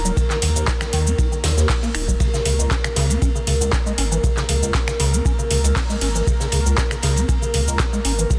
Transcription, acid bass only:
0.05 F#3
0.17 D#3
0.30 D#3
0.42 D#3
0.56 D#2
0.68 D#4
0.81 D#3
0.93 D#3
1.06 D#4
1.18 D#4
1.32 D#3
1.44 D#3
1.57 D#2
1.69 D#4
1.83 A#3
1.95 D#4
2.08 F#3
2.20 C#3
2.34 C#3
2.46 C#3
2.59 C#2
2.71 C#4
2.84 C#3
2.96 C#3
3.10 C#4
3.22 C#4
3.35 C#3
3.47 C#3
3.61 C#2
3.72 C#4
3.86 G#3
3.98 C#4
4.11 E3
4.23 C#3
4.37 C#3
4.49 C#3
4.62 C#2
4.74 C#4
4.88 C#3
5.00 C#3
5.13 C#4
5.25 C#4
5.39 C#3
5.51 C#3
5.64 C#2
5.76 C#4
5.89 G#3
6.02 C#4
6.15 E3
6.27 C#3
6.40 C#3
6.52 C#3
6.66 C#2
6.78 C#4
6.91 C#3
7.03 C#3
7.17 C#4
7.28 C#4
7.42 C#3
7.54 C#3
7.67 C#2
7.79 C#4
7.93 G#3
8.05 C#4
8.18 E3
8.30 C#3

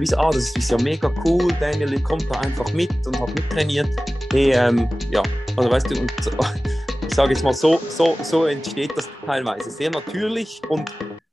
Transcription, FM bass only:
0.32 G#1
0.79 G#2
1.26 G#1
1.73 G#2
2.20 G#1
2.67 G#2
3.14 G#1
3.60 G#2
4.07 G#1
4.54 G#2
5.01 G#1
5.48 G#2
5.95 G#1
6.42 G#2
6.89 G#1
7.35 D#2
7.82 G#1
8.29 G#2
8.76 G#1
9.23 G#2
9.70 G#1
10.17 G#2
10.64 G#1
11.10 G#2

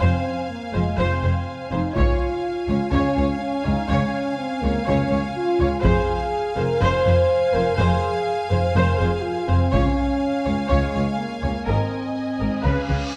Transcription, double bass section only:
0.01 F1
0.74 F1
0.99 F1
1.23 F1
1.71 F1
1.95 C#2
2.69 C#2
2.94 C#2
3.18 C#2
3.66 C#2
3.90 C#2
4.63 C#2
4.88 C#2
5.12 C#2
5.61 C#2
5.85 F1
6.57 F1
6.82 F1
7.06 F1
7.54 F1
7.79 F1
8.53 F1
8.77 F1
9.01 F1
9.50 F1
9.74 C#2
10.47 C#2
10.71 C#2
10.95 C#2
11.44 C#2
11.68 G#1
12.40 G#1
12.65 C#2
12.89 C#2

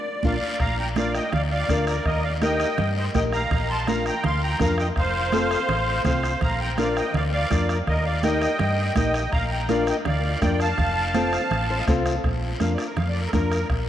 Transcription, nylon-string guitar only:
0.24 D4 F4 A#4
0.97 D4 F4 A#4
1.69 D4 F4 A#4
2.42 D#4 G4 A#4
3.14 D#4 G4 A#4
3.87 D4 F4 A#4
4.60 D4 F4 A#4
5.33 C4 F4 A4
6.05 C4 F4 A4
6.78 D4 F4 A#4
7.51 D4 F4 A#4
8.24 D#4 G4 A#4
8.96 D#4 G4 A#4
9.69 D4 F4 A#4
10.41 D4 F4 A#4
11.15 C4 F4 A4
11.70 C5
11.79 D#5
11.88 C4 F4 A4 F5
12.60 D4 F4 A#4
13.33 D4 F4 A#4

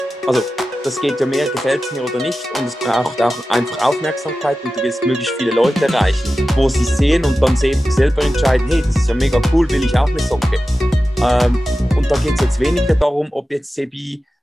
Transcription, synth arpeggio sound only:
0.23 F#4
0.35 B4
0.60 F#4
0.72 B4
0.97 F#4
1.09 B4
1.33 F#4
1.46 B4
1.71 F#4
1.83 B4
2.07 F#4
2.20 D#5
2.44 F#4
2.56 D#5
2.81 F#4
2.93 D#5
3.18 F#4
3.30 D#5
3.55 F#4
3.67 D#5
3.92 F#4
4.04 C#5
4.28 F4
4.41 C#5
4.66 F4
4.78 C#5
5.02 F4
5.15 C#5
5.27 A#4
5.39 C#5
5.51 F4
5.76 F4
5.88 E6
6.00 F#4
6.13 C#5
6.38 F#4
6.50 C#5
6.74 F#4
6.87 C#5
7.11 F#4
7.24 C#5
7.48 F#4
7.61 C#5
7.85 F#4
7.97 B4
8.22 F#4
8.34 B4
8.59 F#4
8.71 B4
8.96 F#4
9.08 B4
9.33 F#4
9.45 B4
9.69 F#4
9.82 B4
10.07 F#4
10.19 D#5
10.43 F#4
10.56 D#5
10.80 F#4
10.92 D#5
11.17 F#4
11.30 D#5
11.54 F#4
11.66 D#5
11.91 F4
12.03 C#5
12.28 F4
12.40 C#5
12.64 F4
12.77 C#5

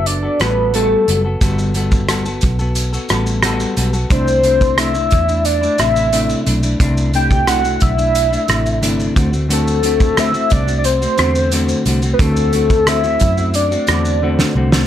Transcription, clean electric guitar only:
Already playing: B3 F#4 A4
0.23 B3 F#4 A4
0.40 G3 B3 F#4 A4
0.74 G3 B3 F#4 A4
1.08 G3 B3 F#4 A4
1.25 B3 F#4 A4
1.41 G3 B3 F#4 A4
1.75 G3 B3 F#4 A4
2.08 G3 B3 F#4 A4
2.26 B3 F#4 A4
2.59 B3 F#4 A4
2.93 B3 F#4 A4
3.10 G3 B3 F#4 A4
3.44 G3 B3 F#4 A4
3.77 G3 B3 F#4 A4
3.93 B3 F#4 A4
4.10 C3 A3 D4 E4
4.43 C3 A3 D4 E4
4.78 C3 A3 D4 E4
4.94 A3 D4 E4
5.28 A3 D4 E4
5.61 A3 D4 E4
5.79 C3 A3 D4 E4
6.12 C3 A3 D4 E4
6.46 C3 A3 D4 E4
6.63 A3 D4 E4
6.80 C3 A3 D4 E4
7.13 C3 A3 D4 E4
7.47 C3 A3 D4 E4
7.63 A3 D4 E4
7.97 A3 D4 E4
8.31 A3 D4 E4
8.48 C3 A3 D4 E4
8.81 C3 A3 D4 E4
9.15 D3 A3 C4 F#4
9.32 A3 C4 F#4
9.49 D3 A3 C4 F#4
9.83 D3 A3 C4 F#4
10.17 D3 A3 C4 F#4
10.33 A3 C4 F#4
10.67 A3 C4 F#4
11.01 A3 C4 F#4
11.17 D3 A3 C4 F#4
11.52 D3 A3 C4 F#4
11.86 D3 A3 C4 F#4
12.03 A3 C4 F#4
12.20 D3 A3 C4 F#4
12.53 D3 A3 C4 F#4
12.87 D3 A3 C4 F#4
13.04 A3 C4 F#4
13.37 A3 C4 F#4
13.71 A3 C4 F#4
13.88 D3 A3 C4 F#4
14.22 D3 A3 C4 F#4
14.55 D3 A3 C4 F#4
14.72 A3 C4 F#4

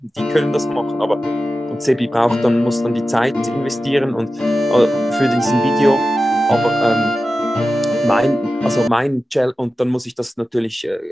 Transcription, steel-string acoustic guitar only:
0.16 D3 A3 D4 F4
1.23 D3 A3 D4 F4
2.29 A#2 D3 A#3 D4 F4
3.34 A#2 D3 A#3 D4 F4
4.39 D3 A3 D4 F4
4.75 D3 A3 D4 F4
4.93 A3 D4 F4
5.28 A3 D4 F4
5.45 D3 A3 D4 F4
5.80 D3 A3 D4 F4
5.98 A3 D4 F4
6.32 A3 D4 F4
6.50 A#2 D3 A#3 D4 F4
6.85 D3 A#3 D4 F4
7.03 A#3 D4 F4
7.39 A#3 D4 F4
7.55 A#2 D3 A#3 D4 F4
7.90 D3 A#3 D4 F4
8.07 A#3 D4 F4
8.43 A#3 D4 F4
8.61 D3 A3 D4 F4

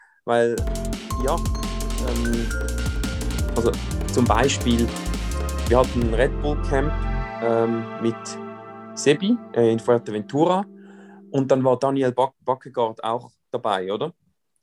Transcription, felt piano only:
0.56 A3 F4 G4 E5
1.09 A3 F4 G4 E5
1.63 A3 F4 G4 E5
1.97 A#3 D4 A4 C5
2.49 A#3 D4 A4 C5
3.03 A#3 D4 A4 C5
3.37 G3 D#4 F4 D5
3.90 G3 D#4 F4 D5
4.43 F3 C#4 D#4 C5
4.77 F3 C#4 D#4 C5
5.30 F3 C#4 D#4 C5
5.84 F3 C#4 D#4 C5
6.00 G3 E4 F4
6.04 A4

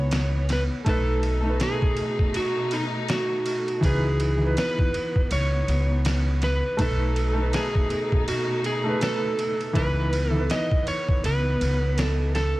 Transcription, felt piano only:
Already playing: E3 D#4 B4
0.84 A3 D#4
0.89 B4
1.41 A3
1.46 D#4
1.50 B4
3.81 E3 D#4
3.85 B4
4.37 E3
4.42 D#4
4.46 B4
6.77 A3 D#4
6.81 B4
7.33 A3
7.38 D#4
7.42 B4
8.84 A3 D#4
8.89 B4
8.99 A3 D#4
9.03 B4
9.73 E3 D#4
9.77 B4
10.31 E3
10.35 D#4
10.40 B4

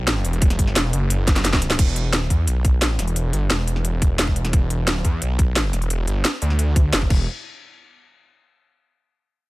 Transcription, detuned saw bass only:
Already playing: B1
0.25 E1
0.59 G1
0.76 E1
0.93 F#1
1.79 E1
2.30 E2
2.47 B1
2.99 E1
3.33 G1
3.50 E1
4.02 E1
4.53 E1
5.05 E2
5.22 B1
5.73 E1
6.07 G1
6.42 D2
6.93 F#1
7.10 E1

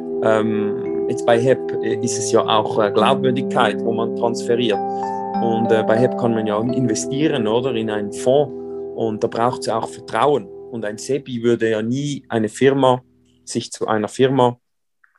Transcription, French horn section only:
Already playing: E3 B3 G4
1.89 C3 A3
6.63 E3 B3 G4

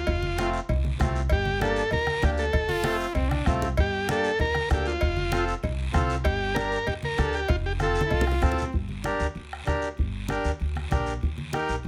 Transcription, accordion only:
0.38 A3 C4 F4
0.99 A3 C4 F4
1.60 A#3 D4 G4
2.22 A#3 D4 G4
2.83 A3 C4 F4
3.45 A3 C4 F4
4.08 A#3 D4 G4
4.70 A#3 D4 A4
5.32 C4 F4 A4
5.93 C4 F4 A4
6.55 D4 G4 A#4
7.17 D4 G4 A#4
7.80 C4 F4 A4
8.42 C4 F4 A4
9.05 D4 G4 A#4
9.66 D4 G4 A#4
10.29 D4 G4 A#4
10.91 D4 G4 A#4
11.53 D#4 G4 A#4

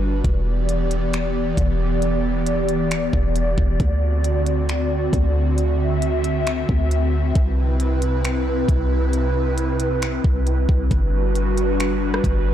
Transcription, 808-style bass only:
Already playing: G1
0.24 E1
1.57 E1
3.13 E1
3.58 E1
3.80 D2
5.13 D2
6.69 D2
7.36 C2
8.69 C2
10.24 C2
10.69 C2
10.91 G1
12.24 G1

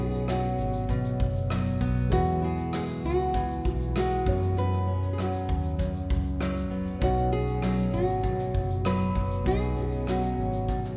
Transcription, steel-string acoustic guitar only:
Already playing: B2 F#3 B3 C#4
0.28 F#3
0.90 B2
1.51 F#3
1.81 B3
2.12 E3
2.42 E4
2.73 G#3
3.35 E3
3.96 G#3
4.27 F#2
4.57 F#2
4.87 C#4
5.18 F#3
5.79 F#2
6.40 F#3
6.70 B3
7.01 B2
7.32 C#4
7.62 F#3
8.23 B2
8.85 F#3
9.15 B3
9.46 B2
9.76 C#4
10.07 F#3
10.69 B2

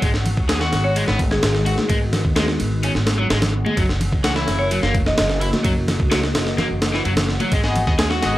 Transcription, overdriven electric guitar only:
0.03 G#3
0.49 G#4
0.61 F#4
0.96 G#3
1.08 B3
1.67 F#4
1.90 G#3
2.37 G#3
2.84 C#4
3.19 F#3
3.30 G#3
3.66 G#3
3.78 F#3
4.25 F#4
4.36 E4
4.71 F#3
4.83 A#3
5.42 E4
5.65 F#3
6.12 F#3
6.59 A#3
6.94 E3
7.06 F#3
7.41 F#3
7.53 G#3
7.99 G#4
8.11 F#4

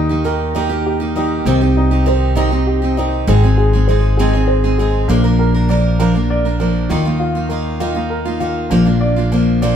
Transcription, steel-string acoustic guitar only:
Already playing: A#3
0.09 A#3 D#4 G4
0.24 D#3 A#3 D#4 G4
0.55 D#3 A#3 D#4 G4
0.69 A#3 D#4 G4
1.00 A#3 D#4 G4
1.16 D#3 A#3 D#4 G4
1.46 C3 D#3 C4 D#4 G4
1.61 C4 D#4 G4
1.91 C4 D#4 G4
2.06 D#3 C4 D#4 G4
2.35 C3 D#3 C4 D#4 G4
2.51 C4 D#4 G4
2.82 C4 D#4 G4
2.97 D#3 C4 D#4 G4
3.27 G#2 D#3 G#3 C4 D#4 G#4
3.43 G#3 C4 D#4 G#4
3.73 G#3 C4 D#4 G#4
3.89 G#3 C4 D#4 G#4
4.19 G#2 D#3 G#3 C4 D#4 G#4
4.33 G#3 C4 D#4 G#4
4.64 G#3 C4 D#4 G#4
4.79 G#3 C4 D#4 G#4
5.09 A#2 F3 A#3 D4 A#4
5.24 A#3 D4 A#4
5.54 A#3 D4 A#4
5.69 F3 A#3 D4 A#4
6.00 A#2 F3 A#3 D4 A#4
6.15 A#3 D4 A#4
6.45 A#3 D4 A#4
6.60 F3 A#3 D4 A#4
6.90 D#3 A#3 D#4 F4
7.05 A#3 D#4 F4
7.35 A#3 D#4 F4
7.50 D#3 A#3 D#4 F4
7.80 D#3 A#3 D#4 F4
7.95 A#3 D#4 F4
8.25 A#3 D#4 F4
8.40 D#3 A#3 D#4 F4
8.71 A#2 F3 A#3 D4 F4
8.85 A#3 D4 F4
9.16 A#3 D4 F4
9.32 F3 A#3 D4 F4
9.62 A#2 F3 A#3 D4 F4

